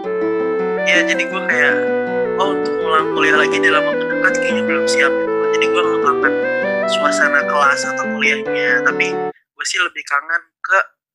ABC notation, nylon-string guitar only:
X:1
M:4/4
L:1/16
Q:1/4=78
K:G
V:1 name="Nylon-string guitar"
F,, E C F,2 E C F, B,, D B, F,2 D B, F, | E, D B, D2 B, D B, A,, E C E,2 E C E, | B,, D B, G,2 D B, G, C, C A, A D, C F, F |]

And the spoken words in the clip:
Ya jadi gue kayak oh untuk ngulang kuliah lagi dalam waktu dekat kayaknya belum siap gitu loh. Jadi gue nggak kangen suasana kelas atau kuliahnya. Tapi gue sih lebih kangen ke